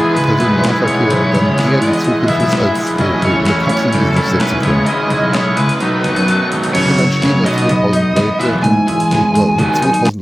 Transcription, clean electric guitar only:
0.00 0.62 E3 medium
0.00 0.41 G#3 medium
0.00 0.40 B3 medium
0.00 0.39 E4 medium
0.40 0.62 G#3 medium
0.40 0.64 B3 medium
0.40 0.65 E4 medium
0.62 1.09 E3 medium
0.62 0.88 G#3 medium
0.62 0.87 B3 medium
0.62 0.86 E4 medium
0.86 1.10 G#3 medium
0.86 1.11 B3 medium
0.86 1.13 E4 medium
1.10 1.57 E3 medium
1.10 1.35 G#3 medium
1.10 1.34 B3 medium
1.10 1.33 E4 medium
1.34 1.57 G#3 medium
1.34 1.58 B3 medium
1.34 1.60 E4 medium
1.57 2.50 E3 medium
1.57 2.29 G#3 medium
1.57 2.28 B3 medium
1.57 2.27 E4 medium
2.27 2.51 G#3 soft
2.27 2.52 B3 medium
2.27 2.54 E4 medium
2.51 3.03 E3 medium
2.51 2.77 G#3 medium
2.51 2.76 B3 medium
2.51 2.75 E4 medium
2.75 2.99 G#3 medium
2.75 2.98 B3 medium
2.75 3.01 E4 medium
2.98 3.44 A2 medium
2.98 3.24 F#3 medium
2.98 3.22 C#4 medium
2.98 3.20 E4 medium
3.22 3.45 F#3 medium
3.22 3.46 C#4 medium
3.22 3.47 E4 medium
3.45 4.37 A2 medium
3.45 4.17 F#3 medium
3.45 4.16 C#4 medium
3.45 4.14 E4 medium
4.15 4.38 F#3 medium
4.15 4.40 C#4 medium
4.15 4.40 E4 medium
4.39 4.61 A2 medium
4.39 4.62 F#3 medium
4.39 4.62 C#4 medium
4.39 4.60 E4 medium
4.61 4.84 C#3 medium
4.61 4.86 G#3 medium
4.61 4.87 B3 medium
4.61 4.88 E4 medium
4.85 5.30 C#3 medium
4.85 5.11 G#3 medium
4.85 5.10 B3 medium
4.85 5.08 E4 medium
5.09 5.32 G#3 medium
5.09 5.33 B3 medium
5.09 5.34 E4 medium
5.32 5.79 C#3 medium
5.32 5.79 G#3 medium
5.32 5.80 B3 medium
5.32 5.80 E4 medium
5.80 6.25 B2 medium
5.80 6.05 F#3 medium
5.80 6.04 A3 medium
5.80 6.02 D#4 medium
6.03 6.26 F#3 medium
6.03 6.27 A3 medium
6.03 6.28 D#4 medium
6.26 6.73 B2 medium
6.26 6.52 F#3 medium
6.26 6.51 A3 medium
6.26 6.49 D#4 medium
6.50 6.75 F#3 medium
6.50 6.74 A3 medium
6.50 6.73 D#4 medium
6.75 7.46 F#2 medium
6.98 7.46 F#3 medium
7.21 7.45 C#3 medium
7.45 8.40 B2 medium
7.69 8.16 B3 medium
7.93 8.40 D#4 medium
8.17 8.40 B3 medium
8.40 8.62 E3 medium
8.63 9.10 E3 medium
8.87 9.33 G#3 medium
9.11 9.58 E3 medium
9.34 9.58 G#3 medium
9.58 10.10 D#3 medium
9.81 10.10 D#4 medium
10.05 10.10 B3 medium

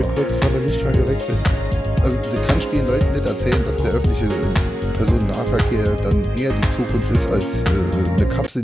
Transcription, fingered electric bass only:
0.04 0.13 A#1 medium
0.29 0.39 A#1 medium
0.42 0.51 A#1 loud
0.68 0.77 A#1 loud
0.81 0.90 A#1 medium
0.94 1.03 G#1 loud
1.07 1.16 G#1 medium
1.33 1.42 G#1 medium
1.46 1.55 G#1 loud
1.58 1.68 G#1 medium
1.72 1.81 G#1 loud
1.84 1.94 G#1 medium
1.97 2.07 G#1 loud
2.10 2.20 G#1 medium
2.36 2.45 G#1 medium
2.49 2.58 G#1 loud
2.75 2.84 G#1 loud
2.88 2.97 G#1 medium
3.01 3.10 F#1 loud
3.14 3.23 F#1 medium
3.40 3.49 F#1 medium
3.52 3.62 C#2 loud
3.65 3.75 C#2 medium
3.78 3.88 C#2 loud
3.91 4.01 C#2 medium
4.04 4.14 F#1 loud
4.17 4.26 F#1 medium
4.43 4.52 F#1 medium
4.56 4.65 F#1 loud
4.82 4.91 F#1 medium
4.95 5.04 F#1 medium
5.08 5.17 G#1 loud
5.21 5.30 G#1 medium
5.47 5.56 G#1 medium
5.59 5.69 G#1 loud
5.73 5.82 G#1 medium
5.85 5.95 F#1 medium
5.98 6.08 G#1 medium
6.11 6.20 G#1 loud
6.24 6.33 G#1 medium
6.50 6.59 G#1 medium
6.63 6.72 G#1 loud
6.89 6.98 G#1 loud
7.02 7.11 G#1 medium
7.15 7.24 A#1 loud
7.28 7.37 A#1 medium
7.53 7.63 A#1 medium
7.66 7.76 F2 loud
7.79 7.89 F2 medium
7.92 8.01 F2 loud
8.05 8.14 F2 medium
8.18 8.27 A#1 medium
8.31 8.40 A#1 medium

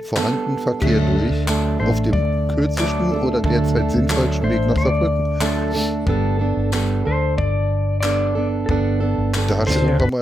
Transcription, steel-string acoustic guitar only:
0.00 0.11 B3 soft
0.16 0.82 G3 medium
0.16 0.82 B3 medium
0.16 0.83 D4 medium
0.16 0.83 A4 medium
0.82 1.14 D3 medium
0.82 1.15 F#3 medium
0.82 1.15 A3 medium
0.82 1.15 D4 medium
0.82 1.14 A4 medium
1.15 1.47 A3 soft
1.15 1.48 D4 soft
1.15 1.48 A4 soft
1.47 1.80 F#3 medium
1.47 1.81 A3 medium
1.47 1.81 D4 medium
1.47 1.79 A4 medium
1.80 2.80 A3 soft
1.80 2.81 D4 soft
1.80 2.81 A4 soft
2.79 3.11 F#3 medium
2.79 3.12 A3 medium
2.79 3.12 D4 medium
2.79 3.10 A4 medium
3.12 3.43 A3 soft
3.12 3.44 D4 soft
3.12 3.44 A4 soft
3.44 3.77 D3 medium
3.44 3.77 F#3 medium
3.44 3.77 A3 medium
3.44 3.77 D4 medium
3.44 3.75 A4 medium
3.76 4.09 A3 soft
3.76 4.10 D4 soft
3.76 4.09 A4 soft
4.09 4.42 F#3 medium
4.09 4.43 A3 medium
4.09 4.42 D4 medium
4.09 4.41 A4 medium
4.42 5.40 A3 soft
4.42 5.42 D4 soft
4.42 5.42 A4 medium
5.40 5.73 F#3 soft
5.40 5.73 A3 medium
5.40 5.74 D4 medium
5.40 5.72 A4 medium
5.74 6.08 A3 soft
5.74 6.07 D4 soft
5.74 6.06 A4 soft
6.07 6.39 G3 medium
6.07 6.40 B3 medium
6.07 6.40 D4 medium
6.07 6.38 A4 medium
6.39 6.72 B3 soft
6.39 6.73 D4 soft
6.39 6.72 A4 soft
6.72 7.05 G3 medium
6.72 7.05 B3 medium
6.72 7.06 D4 medium
6.72 7.04 A4 medium
7.05 8.04 D4 soft
7.05 8.05 A4 soft
8.03 8.36 G3 medium
8.03 8.36 B3 medium
8.03 8.36 D4 medium
8.03 8.34 A4 medium
8.35 8.69 B3 soft
8.35 8.69 D4 soft
8.35 8.68 A4 soft
8.69 9.01 G3 medium
8.69 9.02 B3 medium
8.69 9.01 D4 medium
8.69 8.99 A4 medium
9.00 9.34 B3 soft
9.00 9.34 D4 soft
9.00 9.33 A4 medium
9.35 9.67 G3 medium
9.35 9.67 B3 medium
9.35 9.68 D4 medium
9.35 9.66 A4 medium
9.67 10.09 D4 soft
9.67 10.09 A4 soft

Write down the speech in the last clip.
vorhandenen Verkehr durch auf dem kürzesten oder derzeit sinnvollsten Weg nach Saarbrücken? Da hast du Tja. irgendwann mal